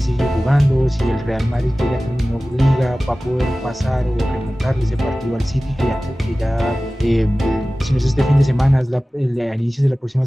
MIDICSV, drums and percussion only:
0, 0, Header, 1, 2, 480
1, 0, Start_track
1, 0, Key_signature, 0, "minor"
1, 0, Tempo, 800854
1, 357, Time_signature, 4, 2, 24, 8
1, 5286, End_track
2, 0, Start_track
2, 0, Title_t, "Drums"
2, 2, Note_on_c, 9, 42, 55
2, 62, Note_off_c, 9, 42, 0
2, 115, Note_on_c, 9, 46, 58
2, 120, Note_on_c, 9, 36, 82
2, 175, Note_off_c, 9, 46, 0
2, 180, Note_off_c, 9, 36, 0
2, 359, Note_on_c, 9, 36, 94
2, 359, Note_on_c, 9, 42, 87
2, 419, Note_off_c, 9, 36, 0
2, 419, Note_off_c, 9, 42, 0
2, 594, Note_on_c, 9, 42, 73
2, 599, Note_on_c, 9, 36, 88
2, 654, Note_off_c, 9, 42, 0
2, 659, Note_off_c, 9, 36, 0
2, 835, Note_on_c, 9, 42, 78
2, 839, Note_on_c, 9, 36, 110
2, 842, Note_on_c, 9, 37, 106
2, 895, Note_off_c, 9, 42, 0
2, 899, Note_off_c, 9, 36, 0
2, 902, Note_off_c, 9, 37, 0
2, 957, Note_on_c, 9, 42, 47
2, 1017, Note_off_c, 9, 42, 0
2, 1070, Note_on_c, 9, 42, 55
2, 1079, Note_on_c, 9, 36, 83
2, 1130, Note_off_c, 9, 42, 0
2, 1139, Note_off_c, 9, 36, 0
2, 1199, Note_on_c, 9, 42, 42
2, 1259, Note_off_c, 9, 42, 0
2, 1314, Note_on_c, 9, 42, 86
2, 1317, Note_on_c, 9, 36, 106
2, 1374, Note_off_c, 9, 42, 0
2, 1377, Note_off_c, 9, 36, 0
2, 1443, Note_on_c, 9, 42, 43
2, 1503, Note_off_c, 9, 42, 0
2, 1557, Note_on_c, 9, 42, 70
2, 1558, Note_on_c, 9, 36, 91
2, 1617, Note_off_c, 9, 42, 0
2, 1618, Note_off_c, 9, 36, 0
2, 1690, Note_on_c, 9, 42, 49
2, 1750, Note_off_c, 9, 42, 0
2, 1799, Note_on_c, 9, 36, 98
2, 1802, Note_on_c, 9, 37, 81
2, 1803, Note_on_c, 9, 42, 89
2, 1859, Note_off_c, 9, 36, 0
2, 1862, Note_off_c, 9, 37, 0
2, 1863, Note_off_c, 9, 42, 0
2, 1923, Note_on_c, 9, 42, 54
2, 1983, Note_off_c, 9, 42, 0
2, 2038, Note_on_c, 9, 46, 62
2, 2041, Note_on_c, 9, 36, 90
2, 2098, Note_off_c, 9, 46, 0
2, 2101, Note_off_c, 9, 36, 0
2, 2281, Note_on_c, 9, 36, 93
2, 2284, Note_on_c, 9, 42, 91
2, 2341, Note_off_c, 9, 36, 0
2, 2343, Note_off_c, 9, 42, 0
2, 2515, Note_on_c, 9, 42, 83
2, 2520, Note_on_c, 9, 36, 88
2, 2575, Note_off_c, 9, 42, 0
2, 2580, Note_off_c, 9, 36, 0
2, 2756, Note_on_c, 9, 42, 82
2, 2760, Note_on_c, 9, 36, 111
2, 2763, Note_on_c, 9, 37, 112
2, 2816, Note_off_c, 9, 42, 0
2, 2820, Note_off_c, 9, 36, 0
2, 2822, Note_off_c, 9, 37, 0
2, 2883, Note_on_c, 9, 42, 48
2, 2943, Note_off_c, 9, 42, 0
2, 2992, Note_on_c, 9, 42, 53
2, 2999, Note_on_c, 9, 36, 85
2, 3052, Note_off_c, 9, 42, 0
2, 3059, Note_off_c, 9, 36, 0
2, 3122, Note_on_c, 9, 42, 39
2, 3182, Note_off_c, 9, 42, 0
2, 3237, Note_on_c, 9, 42, 96
2, 3238, Note_on_c, 9, 36, 116
2, 3297, Note_off_c, 9, 42, 0
2, 3298, Note_off_c, 9, 36, 0
2, 3365, Note_on_c, 9, 42, 44
2, 3425, Note_off_c, 9, 42, 0
2, 3476, Note_on_c, 9, 42, 59
2, 3478, Note_on_c, 9, 36, 88
2, 3536, Note_off_c, 9, 42, 0
2, 3538, Note_off_c, 9, 36, 0
2, 3610, Note_on_c, 9, 42, 50
2, 3669, Note_off_c, 9, 42, 0
2, 3715, Note_on_c, 9, 37, 86
2, 3716, Note_on_c, 9, 42, 84
2, 3717, Note_on_c, 9, 36, 107
2, 3775, Note_off_c, 9, 37, 0
2, 3776, Note_off_c, 9, 42, 0
2, 3777, Note_off_c, 9, 36, 0
2, 3834, Note_on_c, 9, 42, 56
2, 3894, Note_off_c, 9, 42, 0
2, 3944, Note_on_c, 9, 46, 58
2, 3957, Note_on_c, 9, 36, 92
2, 4004, Note_off_c, 9, 46, 0
2, 4016, Note_off_c, 9, 36, 0
2, 4198, Note_on_c, 9, 36, 104
2, 4198, Note_on_c, 9, 42, 81
2, 4258, Note_off_c, 9, 36, 0
2, 4258, Note_off_c, 9, 42, 0
2, 4434, Note_on_c, 9, 42, 81
2, 4438, Note_on_c, 9, 36, 87
2, 4494, Note_off_c, 9, 42, 0
2, 4498, Note_off_c, 9, 36, 0
2, 4676, Note_on_c, 9, 42, 80
2, 4678, Note_on_c, 9, 36, 112
2, 4682, Note_on_c, 9, 37, 123
2, 4736, Note_off_c, 9, 42, 0
2, 4738, Note_off_c, 9, 36, 0
2, 4742, Note_off_c, 9, 37, 0
2, 4796, Note_on_c, 9, 42, 43
2, 4856, Note_off_c, 9, 42, 0
2, 4910, Note_on_c, 9, 42, 59
2, 4918, Note_on_c, 9, 36, 76
2, 4921, Note_on_c, 9, 37, 62
2, 4970, Note_off_c, 9, 42, 0
2, 4977, Note_off_c, 9, 36, 0
2, 4981, Note_off_c, 9, 37, 0
2, 5038, Note_on_c, 9, 42, 43
2, 5098, Note_off_c, 9, 42, 0
2, 5152, Note_on_c, 9, 42, 90
2, 5155, Note_on_c, 9, 36, 106
2, 5211, Note_off_c, 9, 42, 0
2, 5215, Note_off_c, 9, 36, 0
2, 5286, End_track
0, 0, End_of_file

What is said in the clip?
sigue jugando. Si el Real Madrid que ya terminó liga va a poder pasar o remontarle ese partido al City que ya, que ya eh, si no es este fin de semana, es la, el, a inicios de la próxima